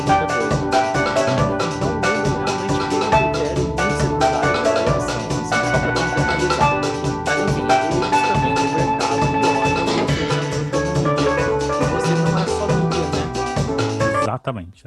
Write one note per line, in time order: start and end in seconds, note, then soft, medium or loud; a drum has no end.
0.00 0.31 E1 medium
0.06 0.27 D4 medium
0.06 0.27 G4 medium
0.06 0.27 B4 medium
0.06 0.29 D5 medium
0.06 0.28 G5 loud
0.06 kick medium
0.06 closed hi-hat medium
0.06 shaker medium
0.29 0.70 D5 medium
0.29 0.70 F#5 medium
0.29 closed hi-hat medium
0.29 shaker loud
0.40 0.83 G1 medium
0.40 0.53 D4 medium
0.40 0.53 G4 medium
0.40 0.53 B4 medium
0.40 closed hi-hat medium
0.40 shaker soft
0.50 kick loud
0.50 closed hi-hat medium
0.50 shaker medium
0.62 0.68 D4 medium
0.62 0.68 G4 medium
0.62 0.68 B4 medium
0.72 0.86 D4 medium
0.72 0.86 G4 medium
0.72 0.86 B4 medium
0.72 0.83 E5 medium
0.72 0.83 G5 medium
0.72 cross-stick medium
0.72 closed hi-hat medium
0.72 shaker medium
0.84 closed hi-hat medium
0.94 1.29 G1 medium
0.94 1.08 D4 medium
0.94 1.08 G4 medium
0.94 1.08 B4 medium
0.94 1.15 D5 medium
0.94 1.17 F#5 medium
0.94 kick medium
0.94 closed hi-hat medium
0.94 shaker medium
1.06 cross-stick medium
1.16 1.36 D4 medium
1.16 1.36 G4 medium
1.16 1.36 B4 medium
1.16 1.36 C#5 medium
1.16 1.38 E5 medium
1.16 closed hi-hat medium
1.16 shaker loud
1.27 cross-stick medium
1.27 closed hi-hat medium
1.37 1.64 G1 loud
1.37 1.79 B4 medium
1.37 1.78 D5 medium
1.37 kick loud
1.37 closed hi-hat medium
1.37 shaker medium
1.49 1.55 D4 medium
1.49 1.55 G4 medium
1.49 1.56 B4 medium
1.60 1.73 D4 medium
1.60 1.73 G4 medium
1.60 1.73 B4 medium
1.60 cross-stick medium
1.60 closed hi-hat medium
1.60 shaker medium
1.71 2.05 E1 medium
1.71 closed hi-hat medium
1.71 shaker soft
1.81 2.01 D4 medium
1.81 2.01 G4 medium
1.81 2.01 B4 medium
1.81 kick medium
1.81 closed hi-hat medium
1.81 shaker medium
2.03 2.87 D5 medium
2.03 2.86 F#5 medium
2.03 cross-stick medium
2.03 closed hi-hat medium
2.03 shaker loud
2.14 2.58 G1 medium
2.14 2.28 D4 medium
2.14 2.28 G4 medium
2.14 2.28 B4 medium
2.14 closed hi-hat medium
2.25 kick loud
2.25 closed hi-hat medium
2.25 shaker medium
2.36 2.42 D4 medium
2.36 2.43 G4 medium
2.36 2.43 B4 medium
2.47 2.61 D4 medium
2.47 2.60 G4 medium
2.47 2.61 B4 medium
2.47 cross-stick medium
2.47 closed hi-hat medium
2.47 shaker medium
2.58 closed hi-hat medium
2.58 shaker soft
2.68 3.03 G1 medium
2.68 2.82 D4 medium
2.68 2.82 G4 medium
2.68 2.82 B4 medium
2.68 kick medium
2.68 closed hi-hat medium
2.68 shaker medium
2.80 cross-stick medium
2.90 3.11 D4 medium
2.90 3.11 G4 medium
2.90 3.11 A4 loud
2.90 closed hi-hat medium
2.90 shaker loud
3.01 cross-stick medium
3.01 closed hi-hat medium
3.12 3.38 D2 loud
3.12 3.74 E5 medium
3.12 3.73 A5 loud
3.12 kick loud
3.12 closed hi-hat medium
3.12 shaker medium
3.23 3.29 D4 medium
3.23 3.30 E4 medium
3.23 3.30 A4 medium
3.34 3.47 D4 medium
3.34 3.47 E4 medium
3.34 3.47 A4 medium
3.34 cross-stick medium
3.34 closed hi-hat medium
3.34 shaker medium
3.45 3.80 C#2 medium
3.45 closed hi-hat medium
3.56 3.75 D4 medium
3.56 3.75 E4 medium
3.56 3.76 A4 medium
3.56 kick medium
3.56 closed hi-hat medium
3.56 shaker medium
3.77 4.19 D5 medium
3.77 4.18 F#5 medium
3.77 closed hi-hat medium
3.77 shaker loud
3.88 4.32 D2 medium
3.88 4.01 D4 medium
3.88 4.02 E4 medium
3.88 4.02 A4 medium
3.88 closed hi-hat medium
3.88 shaker soft
3.99 kick loud
3.99 closed hi-hat medium
3.99 shaker medium
4.09 4.16 D4 medium
4.09 4.17 E4 medium
4.09 4.17 A4 medium
4.20 4.34 D4 medium
4.20 4.34 E4 medium
4.20 4.34 A4 medium
4.20 4.42 E5 medium
4.20 4.44 G5 medium
4.20 cross-stick medium
4.20 closed hi-hat medium
4.20 shaker medium
4.33 closed hi-hat medium
4.41 4.78 F#2 medium
4.41 4.55 D4 medium
4.41 4.55 E4 medium
4.41 4.55 A4 medium
4.41 4.63 D5 medium
4.41 4.63 F#5 loud
4.41 kick medium
4.41 closed hi-hat medium
4.41 shaker medium
4.54 cross-stick medium
4.64 4.84 D4 medium
4.64 4.84 E4 medium
4.64 4.84 A4 medium
4.64 4.85 C#5 medium
4.64 4.87 E5 medium
4.64 closed hi-hat medium
4.64 shaker loud
4.76 cross-stick medium
4.76 closed hi-hat medium
4.76 shaker soft
4.86 5.13 B1 loud
4.86 5.27 B4 medium
4.86 5.27 D5 medium
4.86 kick loud
4.86 closed hi-hat medium
4.86 shaker medium
4.97 5.04 D4 medium
4.97 5.04 F#4 medium
4.97 5.04 B4 medium
5.07 5.21 D4 medium
5.07 5.21 F#4 medium
5.07 5.21 B4 medium
5.07 cross-stick medium
5.07 closed hi-hat medium
5.07 shaker medium
5.19 5.54 A1 medium
5.19 closed hi-hat medium
5.30 5.50 D4 medium
5.30 5.50 F#4 medium
5.30 5.50 B4 medium
5.30 kick medium
5.30 closed hi-hat medium
5.30 shaker medium
5.52 5.59 D5 medium
5.52 5.59 F#5 loud
5.52 cross-stick medium
5.52 closed hi-hat medium
5.52 shaker loud
5.60 6.06 B1 medium
5.60 5.76 D4 medium
5.60 5.76 F#4 medium
5.60 5.76 B4 medium
5.60 5.66 F#5 medium
5.60 closed hi-hat medium
5.67 5.74 F#5 medium
5.74 5.82 F#5 medium
5.74 kick loud
5.74 closed hi-hat medium
5.74 shaker medium
5.83 5.91 D4 medium
5.83 5.91 F#4 medium
5.83 5.91 B4 medium
5.83 5.88 F#5 medium
5.90 5.96 F#5 medium
5.95 6.08 D4 medium
5.95 6.08 F#4 medium
5.95 6.08 B4 medium
5.95 6.04 F#5 medium
5.95 cross-stick medium
5.95 closed hi-hat medium
5.95 shaker loud
6.05 6.11 F#5 medium
6.05 closed hi-hat medium
6.13 6.30 D4 medium
6.13 6.30 F#4 medium
6.13 6.19 F#5 medium
6.17 6.52 D2 loud
6.17 6.30 B4 medium
6.17 kick medium
6.17 closed hi-hat medium
6.17 shaker medium
6.21 6.27 F#5 medium
6.28 6.34 F#5 medium
6.28 cross-stick medium
6.38 6.58 D4 medium
6.38 6.58 F#4 medium
6.38 6.58 B4 medium
6.38 closed hi-hat medium
6.38 shaker loud
6.50 cross-stick medium
6.50 closed hi-hat medium
6.50 shaker soft
6.61 6.87 G1 loud
6.61 7.02 D5 medium
6.61 7.01 A5 loud
6.61 kick loud
6.61 closed hi-hat medium
6.61 shaker medium
6.71 6.78 D4 medium
6.71 6.78 G4 medium
6.71 6.78 B4 medium
6.81 6.95 D4 medium
6.81 6.95 G4 medium
6.81 6.95 A4 medium
6.81 cross-stick medium
6.81 closed hi-hat medium
6.81 shaker medium
6.93 7.28 E1 medium
6.93 closed hi-hat medium
7.02 7.23 D4 medium
7.02 7.23 G4 medium
7.02 7.23 B4 medium
7.02 kick medium
7.02 closed hi-hat medium
7.02 shaker medium
7.26 7.67 D5 medium
7.26 7.67 F#5 medium
7.26 closed hi-hat medium
7.26 shaker medium
7.36 7.80 G1 medium
7.36 7.50 D4 medium
7.36 7.50 G4 medium
7.36 7.50 A4 medium
7.36 closed hi-hat medium
7.36 shaker soft
7.47 kick loud
7.47 closed hi-hat medium
7.47 shaker medium
7.58 7.65 D4 medium
7.58 7.65 G4 medium
7.58 7.65 B4 medium
7.68 7.82 D4 medium
7.68 7.82 G4 medium
7.68 7.82 B4 medium
7.68 8.10 E5 medium
7.68 8.14 G5 medium
7.68 cross-stick medium
7.68 closed hi-hat medium
7.68 shaker loud
7.81 closed hi-hat medium
7.90 8.26 G1 medium
7.90 8.04 D4 medium
7.90 8.04 G4 medium
7.90 8.04 B4 medium
7.90 kick medium
7.90 closed hi-hat medium
7.90 shaker medium
8.02 cross-stick medium
8.12 8.32 D4 medium
8.12 8.32 G4 medium
8.12 8.32 B4 medium
8.12 8.20 F#5 medium
8.12 8.20 A5 loud
8.12 closed hi-hat medium
8.12 shaker loud
8.21 8.27 A5 medium
8.21 cross-stick medium
8.21 closed hi-hat medium
8.28 8.34 A5 medium
8.35 8.61 A1 loud
8.35 8.41 A5 medium
8.35 kick loud
8.35 closed hi-hat medium
8.35 shaker medium
8.42 8.52 C#4 medium
8.42 8.52 E4 medium
8.42 8.52 A4 medium
8.42 8.49 A5 medium
8.50 8.56 A5 medium
8.56 8.69 C#4 medium
8.56 8.69 E4 medium
8.56 8.69 A4 medium
8.56 8.64 A5 medium
8.56 cross-stick medium
8.56 closed hi-hat medium
8.56 shaker medium
8.65 9.02 F#1 medium
8.65 8.72 A5 medium
8.65 closed hi-hat medium
8.73 8.97 C#4 medium
8.73 8.97 E4 medium
8.73 8.97 A4 medium
8.73 8.79 A5 medium
8.78 8.86 A5 medium
8.78 kick medium
8.78 closed hi-hat medium
8.78 shaker medium
8.88 8.93 A5 medium
8.94 9.02 A5 medium
9.00 9.10 A5 medium
9.00 cross-stick medium
9.00 closed hi-hat medium
9.00 shaker medium
9.09 9.54 A1 medium
9.09 9.23 C#4 medium
9.09 9.23 E4 medium
9.09 9.23 A4 medium
9.09 9.17 A5 medium
9.09 closed hi-hat medium
9.18 9.25 A5 medium
9.18 kick loud
9.18 closed hi-hat medium
9.18 shaker medium
9.26 9.33 A5 medium
9.32 9.39 C#4 medium
9.32 9.39 E4 medium
9.32 9.39 A4 medium
9.32 9.40 A5 medium
9.41 9.56 C#4 medium
9.41 9.56 E4 medium
9.41 9.57 A4 medium
9.41 9.46 A5 medium
9.41 cross-stick medium
9.41 closed hi-hat medium
9.41 shaker medium
9.47 9.53 A5 medium
9.54 9.61 A5 medium
9.54 closed hi-hat medium
9.62 10.00 A1 medium
9.62 9.78 C#4 medium
9.62 9.78 E4 medium
9.62 9.78 A4 medium
9.62 9.69 A5 medium
9.62 kick medium
9.62 closed hi-hat medium
9.62 shaker medium
9.71 9.78 A5 medium
9.76 cross-stick medium
9.86 10.06 C#4 medium
9.86 10.06 E4 medium
9.86 10.06 A4 medium
9.86 snare medium
9.86 shaker loud
9.97 floor tom medium
10.08 10.17 D2 medium
10.08 kick loud
10.08 crash loud
10.08 shaker medium
10.19 10.26 D4 medium
10.19 10.26 E4 medium
10.19 10.26 A4 medium
10.29 10.65 D3 medium
10.29 10.57 D4 medium
10.29 10.57 E4 soft
10.29 10.57 A4 medium
10.29 10.75 B4 medium
10.29 cross-stick medium
10.29 closed hi-hat medium
10.29 shaker medium
10.41 closed hi-hat medium
10.41 shaker soft
10.51 kick medium
10.51 closed hi-hat medium
10.51 shaker medium
10.73 10.91 D2 medium
10.73 10.87 D4 medium
10.73 10.87 E4 medium
10.73 10.87 A4 medium
10.73 11.04 C#5 medium
10.73 closed hi-hat medium
10.73 shaker medium
10.85 closed hi-hat medium
10.95 11.13 D3 medium
10.95 11.02 D4 medium
10.95 11.02 E4 medium
10.95 11.02 A4 medium
10.95 kick medium
10.95 closed hi-hat medium
10.95 shaker medium
11.05 11.12 D4 medium
11.05 11.13 E4 medium
11.05 11.13 A4 medium
11.05 11.28 D5 medium
11.05 shaker soft
11.16 11.43 D2 medium
11.16 11.30 D4 medium
11.16 11.30 E4 medium
11.16 11.30 A4 medium
11.16 cross-stick medium
11.16 closed hi-hat medium
11.16 shaker medium
11.26 11.38 C#5 medium
11.26 closed hi-hat medium
11.37 11.52 D4 medium
11.37 11.52 E4 medium
11.37 11.52 A4 medium
11.37 11.48 B4 loud
11.37 kick medium
11.37 closed hi-hat medium
11.37 shaker medium
11.48 11.67 C#2 medium
11.48 11.71 A4 medium
11.48 shaker soft
11.59 11.80 D4 medium
11.59 11.80 E4 medium
11.59 11.80 A4 medium
11.59 closed hi-hat medium
11.59 shaker medium
11.69 11.82 D5 medium
11.69 closed hi-hat medium
11.69 shaker soft
11.80 11.91 E2 medium
11.80 11.87 B4 medium
11.80 kick loud
11.80 closed hi-hat medium
11.80 shaker medium
11.88 11.95 B4 medium
11.93 12.00 B3 medium
11.93 12.00 E4 medium
11.93 12.00 G4 medium
11.93 12.02 B4 medium
11.93 shaker soft
12.02 12.39 E3 medium
12.02 12.29 B3 medium
12.02 12.30 E4 soft
12.02 12.30 G4 medium
12.02 12.10 B4 medium
12.02 cross-stick medium
12.02 closed hi-hat medium
12.02 shaker medium
12.11 12.18 B4 medium
12.11 shaker soft
12.15 12.25 B4 medium
12.15 closed hi-hat medium
12.25 12.33 B4 medium
12.25 kick medium
12.25 closed hi-hat medium
12.25 shaker medium
12.34 12.42 B4 medium
12.34 cross-stick medium
12.34 shaker soft
12.46 12.65 E2 medium
12.46 12.60 B3 medium
12.46 12.61 E4 medium
12.46 12.61 G4 medium
12.46 12.56 A4 medium
12.46 closed hi-hat medium
12.46 shaker medium
12.59 closed hi-hat medium
12.69 12.87 E3 medium
12.69 12.76 B3 medium
12.69 12.76 E4 medium
12.69 12.76 G4 medium
12.69 13.74 B4 medium
12.69 kick loud
12.69 closed hi-hat medium
12.69 shaker medium
12.79 12.86 B3 medium
12.79 12.86 E4 medium
12.79 12.86 G4 medium
12.79 shaker soft
12.90 13.17 E2 medium
12.90 13.04 B3 medium
12.90 13.04 E4 medium
12.90 13.04 G4 medium
12.90 cross-stick medium
12.90 closed hi-hat medium
12.90 shaker medium
13.02 closed hi-hat medium
13.12 13.26 B3 medium
13.12 13.26 E4 medium
13.12 13.26 G4 medium
13.12 kick medium
13.12 cross-stick medium
13.12 closed hi-hat medium
13.12 shaker medium
13.24 13.41 B1 medium
13.34 13.54 B3 medium
13.34 13.54 E4 medium
13.34 13.55 G4 medium
13.34 closed hi-hat medium
13.34 shaker medium
13.46 closed hi-hat medium
13.46 shaker soft
13.56 13.65 A1 medium
13.56 kick loud
13.56 closed hi-hat medium
13.56 shaker medium
13.68 13.74 C#4 medium
13.68 13.74 E4 medium
13.68 13.74 A4 loud
13.68 shaker soft
13.78 14.13 A2 medium
13.78 14.04 C#4 medium
13.78 14.04 E4 medium
13.78 14.04 A4 medium
13.78 cross-stick medium
13.78 closed hi-hat medium
13.78 shaker medium
13.89 closed hi-hat medium
13.89 shaker soft
14.00 14.15 C#5 loud
14.00 kick medium
14.00 closed hi-hat medium
14.00 shaker medium
14.11 14.21 D5 loud
14.11 shaker soft
14.21 14.26 A1 medium
14.21 14.26 C#4 medium
14.21 14.26 E4 medium
14.21 14.26 A4 medium
14.21 closed hi-hat medium
14.21 shaker medium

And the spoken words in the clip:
muita coisa. Uhum. Então, o número realmente vira um critério muito secundário de avaliação, assim, só para contextualizar. Mas, enfim, erros também do mercado que olha o influenciador como mídia. E você não é só mídia, né? Exatamente,